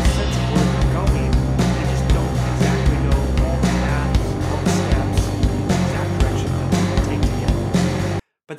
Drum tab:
CC |x-------|--------|--------|--------|
HH |-ooooooo|oooooooo|oooooooo|oooooooo|
SD |-oo---o-|-oo---o-|-oo---o-|--o---oo|
BD |o--ooo--|o--ooo--|o--ooo--|o--ooo--|